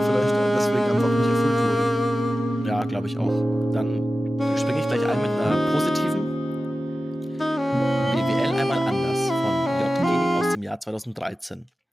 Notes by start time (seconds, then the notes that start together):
Already playing: A#2 G#3 A#3 C4 C#4 G#5
0.93 A#2 A#3
0.98 A#3 C4 C#4
1.03 G#4
3.19 A#2 A#3
3.23 C#4 D#4 G#4
3.28 C5
4.39 C#4
4.95 A#3
5.14 G#3
5.45 D#3 A#3 C#4
5.51 D#4 F4 G4
5.55 C5
7.40 D#4
7.58 C#4
7.72 C3 A#3
7.77 C#4 E4
7.82 C5
8.15 E4
8.52 G4
8.72 E4
8.92 G4
9.30 E4
9.66 C#4
9.99 F3 C4
10.03 D#4 F4 G5
10.08 G#4
10.41 G#4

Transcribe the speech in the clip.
vielleicht deswegen einfach nicht erfüllt wurde. Ja, glaube ich auch. Dann springe ich gleich ein mit einer positiven. BWL einmal anders von JG aus dem Jahr 2013.